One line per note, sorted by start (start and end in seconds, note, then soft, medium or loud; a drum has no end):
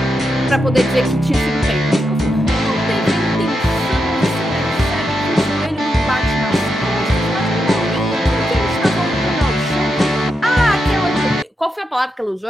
0.00 0.16 C2 medium
0.00 0.17 C3 medium
0.00 0.17 E3 loud
0.00 0.17 G3 medium
0.19 0.45 C2 medium
0.19 0.46 C3 medium
0.19 0.47 E3 medium
0.19 0.47 G3 medium
0.19 closed hi-hat medium
0.47 0.74 G1 medium
0.47 0.73 C3 medium
0.47 0.74 E3 medium
0.47 closed hi-hat medium
0.75 1.27 C2 medium
0.75 1.03 C3 medium
0.75 1.03 E3 loud
0.75 1.04 G3 medium
0.75 snare loud
0.75 closed hi-hat medium
1.04 1.31 C3 medium
1.04 1.31 E3 medium
1.04 closed hi-hat medium
1.34 1.60 D2 medium
1.34 1.61 D3 loud
1.34 1.61 A3 medium
1.34 1.61 D4 loud
1.34 kick loud
1.34 closed hi-hat medium
1.63 1.88 D2 medium
1.63 1.90 D3 medium
1.63 1.90 A3 medium
1.63 1.90 D4 medium
1.63 kick medium
1.63 closed hi-hat medium
1.90 2.17 D2 medium
1.90 2.18 D3 medium
1.90 2.18 A3 medium
1.90 snare loud
1.90 closed hi-hat medium
2.19 2.46 G#1 medium
2.19 2.46 D3 medium
2.19 2.46 A3 medium
2.19 kick medium
2.19 closed hi-hat medium
2.47 2.67 A1 medium
2.47 3.03 A2 medium
2.47 2.75 E3 loud
2.47 2.76 C4 medium
2.47 2.76 E4 loud
2.47 2.78 A4 loud
2.47 kick loud
2.47 crash medium
2.77 2.95 A1 medium
2.77 3.04 E3 medium
2.77 3.05 C4 medium
2.77 3.06 E4 medium
2.77 3.07 A4 medium
3.04 3.43 A1 medium
3.04 3.49 A2 medium
3.04 3.34 E3 loud
3.04 3.21 C4 medium
3.04 3.19 E4 loud
3.04 3.19 A4 loud
3.04 snare loud
3.04 open hi-hat soft
3.20 3.34 C4 medium
3.20 3.34 E4 medium
3.20 3.36 A4 medium
3.35 muted distorted electric guitar stroke soft
3.48 3.78 C4 soft
3.48 3.78 E4 medium
3.48 3.77 A4 medium
3.64 3.83 A1 medium
3.64 kick loud
3.64 open hi-hat soft
3.77 4.21 C4 soft
3.77 4.21 E4 medium
3.77 4.23 A4 medium
3.93 4.11 E1 medium
3.93 kick medium
4.20 4.39 A1 medium
4.20 4.64 A2 medium
4.20 4.48 E3 medium
4.20 4.36 C4 medium
4.20 4.35 E4 loud
4.20 4.34 A4 medium
4.20 snare loud
4.20 open hi-hat medium
4.34 4.50 C4 medium
4.34 4.51 E4 medium
4.34 4.52 A4 medium
4.49 4.69 E1 loud
4.49 4.77 E3 medium
4.49 4.65 C4 medium
4.49 4.63 E4 medium
4.49 4.63 A4 medium
4.63 4.78 C4 soft
4.63 4.77 E4 medium
4.63 4.80 A4 medium
4.78 4.98 G1 medium
4.78 5.07 G3 medium
4.78 5.08 A3 loud
4.78 5.08 D4 loud
4.78 5.09 A4 loud
4.78 kick loud
4.78 open hi-hat medium
5.07 5.26 G1 medium
5.07 5.33 G3 medium
5.07 5.34 A3 medium
5.07 5.34 D4 medium
5.07 5.36 A4 medium
5.33 5.74 G1 medium
5.33 5.64 G3 loud
5.33 5.51 A3 loud
5.33 5.49 D4 loud
5.33 5.49 A4 loud
5.33 open hi-hat medium
5.38 snare loud
5.50 5.65 A3 medium
5.50 5.65 D4 medium
5.50 5.65 A4 medium
5.65 muted distorted electric guitar stroke soft
5.78 6.10 A3 medium
5.78 6.09 D4 medium
5.78 6.08 A4 medium
5.94 6.13 G1 medium
5.94 kick loud
5.94 open hi-hat medium
6.08 6.51 A3 medium
6.08 6.51 D4 medium
6.08 6.52 A4 medium
6.23 6.42 D2 medium
6.23 kick medium
6.50 6.70 G1 medium
6.50 6.80 G3 medium
6.50 6.68 A3 medium
6.50 6.66 D4 medium
6.50 6.66 A4 loud
6.50 snare loud
6.50 open hi-hat medium
6.66 6.82 A3 medium
6.66 6.82 D4 medium
6.66 6.83 A4 medium
6.81 7.00 B1 medium
6.81 7.08 G3 medium
6.81 6.99 A3 medium
6.81 6.97 D4 medium
6.81 6.96 A4 medium
6.97 7.11 A3 soft
6.97 7.10 D4 medium
6.97 7.12 A4 medium
7.09 7.29 A1 medium
7.09 7.66 A2 loud
7.09 7.36 E3 loud
7.09 7.39 C4 loud
7.09 7.39 E4 loud
7.09 7.40 A4 medium
7.09 kick loud
7.09 open hi-hat medium
7.38 7.58 A1 medium
7.38 7.66 E3 medium
7.38 7.68 C4 medium
7.38 7.67 E4 medium
7.38 7.69 A4 medium
7.67 8.05 A1 medium
7.67 8.11 A2 loud
7.67 7.96 E3 loud
7.67 7.85 C4 loud
7.67 7.83 E4 loud
7.67 7.83 A4 loud
7.67 snare loud
7.67 open hi-hat medium
7.83 7.97 C4 medium
7.83 7.96 E4 medium
7.83 7.97 A4 medium
7.97 muted distorted electric guitar stroke soft
8.11 8.41 C4 medium
8.11 8.40 E4 medium
8.11 8.39 A4 medium
8.26 8.44 A1 medium
8.26 kick loud
8.26 open hi-hat soft
8.40 8.84 C4 medium
8.40 8.85 E4 medium
8.40 8.85 A4 medium
8.55 8.73 E1 medium
8.55 kick medium
8.84 9.02 A1 medium
8.84 9.27 A2 medium
8.84 9.12 E3 medium
8.84 8.99 C4 medium
8.84 8.98 E4 medium
8.84 8.96 A4 medium
8.84 snare loud
8.84 open hi-hat medium
8.97 9.13 C4 medium
8.97 9.13 E4 medium
8.97 9.14 A4 medium
9.13 9.31 C#2 loud
9.13 9.40 E3 medium
9.13 9.28 C4 medium
9.13 9.27 E4 medium
9.13 9.26 A4 medium
9.27 9.41 C4 medium
9.27 9.40 E4 medium
9.27 9.40 A4 medium
9.41 9.60 D2 medium
9.41 9.69 D3 loud
9.41 9.70 D4 loud
9.41 9.71 F#4 loud
9.41 9.72 A4 loud
9.41 kick loud
9.41 open hi-hat medium
9.70 9.89 D2 medium
9.70 9.97 D3 medium
9.70 9.99 D4 medium
9.70 10.00 F#4 medium
9.70 10.00 A4 medium
9.97 10.35 D2 medium
9.97 10.27 D3 medium
9.97 10.15 D4 loud
9.97 10.14 F#4 loud
9.97 10.13 A4 loud
9.97 snare loud
9.97 open hi-hat medium
10.14 10.27 D4 medium
10.14 10.28 F#4 medium
10.14 10.28 A4 medium
10.28 muted distorted electric guitar stroke soft
10.43 10.73 D4 medium
10.43 10.72 F#4 medium
10.43 10.70 A4 medium
10.57 10.75 D2 medium
10.57 kick loud
10.57 open hi-hat medium
10.71 11.15 D4 medium
10.71 11.16 F#4 medium
10.71 11.16 A4 medium
10.86 11.04 A1 medium
10.86 kick medium
11.14 11.33 D2 medium
11.14 11.42 D3 medium
11.14 11.32 D4 medium
11.14 11.31 F#4 loud
11.14 11.29 A4 loud
11.14 snare medium
11.29 11.42 F#4 medium
11.29 11.42 A4 medium
11.29 high tom medium
11.34 11.42 D4 medium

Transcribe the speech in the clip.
para poder dizer que tinha sido pênalti. Ela falou: não teve a intenção, você percebe que o joelho não bate nas costas, mas no momento em que ele está voltando ao chão, ah, aquela. Qual foi a palavra que ela usou?